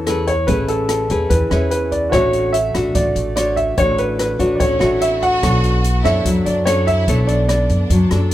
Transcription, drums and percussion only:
0.07 cross-stick, closed hi-hat
0.27 kick, closed hi-hat
0.48 kick, closed hi-hat
0.68 closed hi-hat
0.89 cross-stick, closed hi-hat
1.10 kick, closed hi-hat
1.30 kick, closed hi-hat
1.51 cross-stick, closed hi-hat
1.71 closed hi-hat
1.92 kick, closed hi-hat
2.13 kick, cross-stick, closed hi-hat
2.33 closed hi-hat
2.54 closed hi-hat
2.74 kick, cross-stick, closed hi-hat
2.95 kick, closed hi-hat
3.16 closed hi-hat
3.37 cross-stick, closed hi-hat
3.57 kick, closed hi-hat
3.78 kick, closed hi-hat
3.98 closed hi-hat
4.19 cross-stick, closed hi-hat
4.40 kick, closed hi-hat
4.60 kick, closed hi-hat
4.81 cross-stick, closed hi-hat
5.01 closed hi-hat
5.22 kick, closed hi-hat
5.43 kick, cross-stick, closed hi-hat
5.64 closed hi-hat
5.84 closed hi-hat
6.05 kick, cross-stick, closed hi-hat
6.25 kick, closed hi-hat
6.46 closed hi-hat
6.67 cross-stick, closed hi-hat
6.87 kick, closed hi-hat
7.08 kick, closed hi-hat
7.28 closed hi-hat
7.49 cross-stick, closed hi-hat
7.69 kick, closed hi-hat
7.90 kick, closed hi-hat
8.11 cross-stick, closed hi-hat

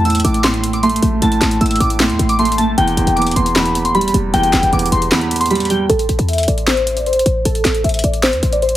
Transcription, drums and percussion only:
0.05 closed hi-hat
0.10 closed hi-hat
0.15 closed hi-hat
0.20 closed hi-hat
0.25 closed hi-hat
0.34 closed hi-hat
0.44 snare, clap, closed hi-hat
0.54 closed hi-hat
0.64 closed hi-hat
0.73 closed hi-hat
0.83 closed hi-hat
0.90 closed hi-hat
0.96 closed hi-hat
1.03 closed hi-hat
1.22 closed hi-hat
1.32 closed hi-hat
1.42 snare, clap, closed hi-hat
1.51 closed hi-hat
1.61 closed hi-hat
1.66 closed hi-hat
1.71 closed hi-hat
1.76 closed hi-hat
1.80 closed hi-hat
1.90 closed hi-hat
2.00 snare, clap, closed hi-hat
2.10 closed hi-hat
2.19 closed hi-hat
2.29 closed hi-hat
2.39 closed hi-hat
2.45 closed hi-hat
2.52 closed hi-hat
2.58 closed hi-hat
2.78 closed hi-hat
2.88 closed hi-hat
2.97 closed hi-hat
3.07 closed hi-hat
3.17 closed hi-hat
3.22 closed hi-hat
3.27 closed hi-hat
3.31 closed hi-hat
3.36 closed hi-hat
3.46 closed hi-hat
3.56 snare, clap, closed hi-hat
3.66 closed hi-hat
3.75 closed hi-hat
3.85 closed hi-hat
3.95 closed hi-hat
4.01 closed hi-hat
4.08 closed hi-hat
4.14 closed hi-hat
4.34 closed hi-hat
4.43 closed hi-hat
4.53 snare, clap, closed hi-hat
4.63 closed hi-hat
4.73 closed hi-hat
4.79 closed hi-hat
4.86 closed hi-hat
4.92 closed hi-hat
5.02 closed hi-hat
5.12 snare, clap, closed hi-hat
5.21 closed hi-hat
5.31 closed hi-hat
5.36 closed hi-hat
5.41 closed hi-hat
5.46 closed hi-hat
5.51 closed hi-hat
5.55 closed hi-hat
5.60 closed hi-hat
5.65 closed hi-hat
5.70 closed hi-hat
5.90 closed hi-hat
5.99 closed hi-hat
6.09 closed hi-hat
6.19 closed hi-hat
6.29 closed hi-hat
6.33 closed hi-hat
6.38 closed hi-hat
6.43 closed hi-hat
6.48 closed hi-hat
6.58 closed hi-hat
6.67 snare, clap, closed hi-hat
6.77 closed hi-hat
6.87 closed hi-hat
6.97 closed hi-hat
7.06 closed hi-hat
7.13 closed hi-hat
7.19 closed hi-hat
7.26 closed hi-hat
7.45 closed hi-hat
7.55 closed hi-hat
7.65 snare, clap, closed hi-hat
7.75 closed hi-hat
7.84 closed hi-hat
7.89 closed hi-hat
7.94 closed hi-hat
7.99 closed hi-hat
8.04 closed hi-hat
8.14 closed hi-hat
8.23 snare, clap, closed hi-hat
8.33 closed hi-hat
8.43 closed hi-hat
8.53 closed hi-hat
8.62 closed hi-hat
8.69 closed hi-hat

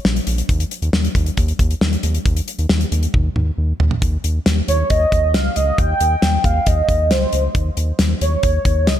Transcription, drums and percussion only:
0.05 snare
0.16 closed hi-hat
0.27 closed hi-hat
0.38 closed hi-hat
0.49 kick, closed hi-hat
0.60 closed hi-hat
0.71 closed hi-hat
0.82 closed hi-hat
0.93 snare
1.04 closed hi-hat
1.15 kick, closed hi-hat
1.26 closed hi-hat
1.37 kick, closed hi-hat
1.48 closed hi-hat
1.59 kick, closed hi-hat
1.71 closed hi-hat
1.81 snare
1.93 closed hi-hat
2.03 closed hi-hat
2.15 closed hi-hat
2.26 kick, closed hi-hat
2.36 closed hi-hat
2.48 closed hi-hat
2.59 closed hi-hat
2.69 snare
2.81 closed hi-hat
2.92 closed hi-hat
3.03 closed hi-hat
3.14 kick, high tom
3.36 mid tom
3.80 floor tom
3.91 floor tom
4.02 kick, closed hi-hat
4.24 closed hi-hat
4.46 snare, closed hi-hat
4.68 closed hi-hat
4.90 kick, closed hi-hat
5.12 kick, closed hi-hat
5.34 snare, closed hi-hat
5.56 closed hi-hat
5.78 kick, closed hi-hat
6.00 closed hi-hat
6.22 snare, closed hi-hat
6.44 kick, closed hi-hat
6.66 kick, closed hi-hat
6.89 kick, closed hi-hat
7.11 snare, closed hi-hat
7.33 closed hi-hat
7.55 kick, closed hi-hat
7.77 closed hi-hat
7.99 snare, closed hi-hat
8.21 closed hi-hat
8.43 kick, closed hi-hat
8.65 kick, closed hi-hat
8.87 snare, closed hi-hat

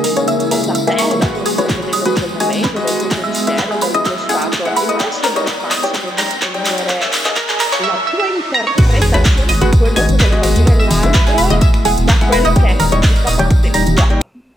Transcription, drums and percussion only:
0.04 open hi-hat, tambourine
0.16 closed hi-hat, tambourine
0.28 closed hi-hat, tambourine
0.40 closed hi-hat, tambourine
0.51 open hi-hat, tambourine
0.64 closed hi-hat, tambourine
0.75 closed hi-hat, tambourine
0.87 closed hi-hat, tambourine
0.98 open hi-hat, tambourine
1.11 closed hi-hat, tambourine
1.22 kick, clap, closed hi-hat, tambourine
1.35 tambourine
1.46 open hi-hat, tambourine
1.58 closed hi-hat, tambourine
1.69 kick, clap, closed hi-hat, tambourine
1.82 tambourine
1.93 open hi-hat, tambourine
2.05 closed hi-hat, tambourine
2.17 kick, clap, closed hi-hat, tambourine
2.29 tambourine
2.40 open hi-hat, tambourine
2.53 closed hi-hat, tambourine
2.64 kick, clap, closed hi-hat, tambourine
2.76 closed hi-hat, tambourine
2.87 open hi-hat, tambourine
3.00 closed hi-hat, tambourine
3.11 kick, clap, closed hi-hat, tambourine
3.24 tambourine
3.35 open hi-hat, tambourine
3.47 closed hi-hat, tambourine
3.58 kick, clap, closed hi-hat, tambourine
3.71 tambourine
3.81 open hi-hat, tambourine
3.94 closed hi-hat, tambourine
4.05 kick, clap, closed hi-hat, tambourine
4.18 tambourine
4.29 open hi-hat, tambourine
4.42 closed hi-hat, tambourine
4.53 kick, clap, closed hi-hat, tambourine
4.65 closed hi-hat, tambourine
4.76 open hi-hat, tambourine
4.89 closed hi-hat, tambourine
4.99 kick, clap, closed hi-hat, tambourine
5.12 tambourine
5.24 clap, open hi-hat, tambourine
5.36 closed hi-hat, tambourine
5.47 kick, clap, closed hi-hat, tambourine
5.60 tambourine
5.71 clap, open hi-hat, tambourine
5.83 closed hi-hat, tambourine
5.94 kick, clap, closed hi-hat, tambourine
6.08 tambourine
6.18 clap, open hi-hat, tambourine
6.30 closed hi-hat, tambourine
6.41 kick, clap, closed hi-hat, tambourine
6.54 closed hi-hat, tambourine
6.65 clap, open hi-hat, tambourine
6.78 closed hi-hat, tambourine
6.89 kick, clap, closed hi-hat, tambourine
7.01 clap, closed hi-hat, tambourine
7.13 clap, open hi-hat, tambourine
7.25 clap, closed hi-hat, tambourine
7.36 kick, clap, closed hi-hat, tambourine
7.49 clap, closed hi-hat, tambourine
7.60 clap, open hi-hat, tambourine
7.72 clap, closed hi-hat, tambourine
8.78 kick, closed hi-hat, crash, tambourine
8.91 tambourine
9.01 open hi-hat, tambourine, low conga
9.14 closed hi-hat, tambourine
9.25 kick, clap, closed hi-hat, tambourine
9.37 closed hi-hat, tambourine
9.49 open hi-hat, tambourine
9.61 closed hi-hat, tambourine, high conga, low conga
9.73 finger snap, kick, closed hi-hat, tambourine
9.85 tambourine, high conga
9.96 open hi-hat, tambourine, high woodblock
10.09 closed hi-hat, tambourine, low conga
10.20 kick, clap, closed hi-hat, tambourine
10.32 closed hi-hat
10.43 finger snap, open hi-hat, tambourine
10.56 closed hi-hat, tambourine, high conga
10.67 kick, closed hi-hat, tambourine
10.80 tambourine
10.90 open hi-hat, tambourine, low conga, high woodblock
11.03 closed hi-hat, tambourine
11.14 kick, clap, closed hi-hat, tambourine
11.27 clap, closed hi-hat, tambourine
11.38 open hi-hat, tambourine
11.50 closed hi-hat, tambourine, high conga, low conga
11.61 kick, closed hi-hat, tambourine
11.74 finger snap, tambourine, high conga
11.85 open hi-hat, tambourine
11.97 closed hi-hat, tambourine
12.09 kick, clap, closed hi-hat, tambourine
12.21 finger snap, closed hi-hat, tambourine
12.32 open hi-hat, tambourine, high woodblock
12.45 closed hi-hat, tambourine, high conga, high woodblock
12.56 kick, closed hi-hat, tambourine
12.69 tambourine
12.80 open hi-hat, tambourine, low conga
12.92 closed hi-hat, tambourine
13.03 kick, clap, closed hi-hat, tambourine
13.16 closed hi-hat, tambourine
13.27 open hi-hat, tambourine
13.39 closed hi-hat, tambourine, high conga, low conga
13.51 finger snap, kick, closed hi-hat, tambourine
13.63 tambourine, high conga
13.74 open hi-hat, tambourine, high woodblock
13.87 closed hi-hat, tambourine, low conga
13.97 kick, clap, closed hi-hat, tambourine
14.10 closed hi-hat

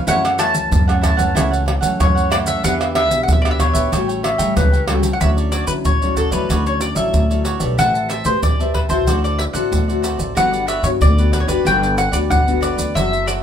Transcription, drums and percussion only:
0.08 pandeiro, maracas, surdo
0.25 pandeiro, tamborim, maracas
0.39 pandeiro, tamborim, maracas
0.55 pandeiro, maracas
0.72 pandeiro, maracas, surdo
0.89 pandeiro, tamborim, maracas
1.04 pandeiro, tamborim, maracas, surdo
1.19 pandeiro, maracas
1.37 pandeiro, tamborim, maracas, surdo
1.53 pandeiro, maracas
1.68 pandeiro, tamborim
1.83 pandeiro, maracas
2.00 pandeiro, tamborim, maracas, surdo
2.17 pandeiro, maracas
2.32 pandeiro, tamborim, maracas
2.47 pandeiro, maracas
2.64 pandeiro, maracas, surdo
2.81 pandeiro, tamborim, maracas
2.95 pandeiro, tamborim
3.11 pandeiro, maracas
3.28 pandeiro, maracas, surdo
3.45 pandeiro, tamborim, maracas
3.60 pandeiro, tamborim, maracas, surdo
3.75 pandeiro, maracas
3.93 pandeiro, tamborim, maracas, surdo
4.09 pandeiro, maracas
4.24 pandeiro, tamborim
4.39 pandeiro, maracas
4.57 pandeiro, tamborim, maracas, surdo
4.74 pandeiro, maracas
4.88 pandeiro, tamborim
5.03 pandeiro, maracas
5.21 pandeiro, maracas, surdo
5.38 pandeiro, maracas
5.52 pandeiro, maracas
5.67 pandeiro, maracas
5.85 pandeiro, maracas, surdo
6.02 pandeiro, maracas
6.17 pandeiro, maracas, surdo
6.32 pandeiro, maracas
6.50 pandeiro, maracas, surdo
6.66 pandeiro, maracas
6.81 pandeiro, maracas
6.96 pandeiro, maracas
7.14 pandeiro, maracas, surdo
7.31 pandeiro, maracas
7.45 pandeiro, maracas
7.60 pandeiro, maracas
7.79 pandeiro, maracas, surdo
7.95 pandeiro, maracas
8.10 pandeiro, maracas
8.25 pandeiro, maracas
8.43 pandeiro, maracas, surdo
8.60 pandeiro, maracas
8.74 pandeiro, surdo
8.89 pandeiro, maracas
9.07 pandeiro, maracas, surdo
9.25 pandeiro, maracas
9.39 pandeiro
9.55 pandeiro, maracas
9.73 pandeiro, maracas, surdo
9.89 pandeiro, maracas
10.04 pandeiro, maracas
10.19 pandeiro, maracas
10.37 pandeiro, maracas, surdo
10.54 pandeiro, maracas
10.68 pandeiro, maracas
10.84 pandeiro, maracas
11.01 pandeiro, maracas, surdo
11.18 pandeiro, maracas
11.33 pandeiro, maracas, surdo
11.49 pandeiro, maracas
11.66 pandeiro, maracas, surdo
11.83 pandeiro, maracas
11.98 pandeiro, maracas
12.13 pandeiro, maracas
12.31 pandeiro, maracas, surdo
12.48 pandeiro, maracas
12.63 pandeiro, maracas
12.79 pandeiro, maracas
12.97 pandeiro, maracas, surdo
13.13 pandeiro, maracas
13.28 pandeiro, maracas

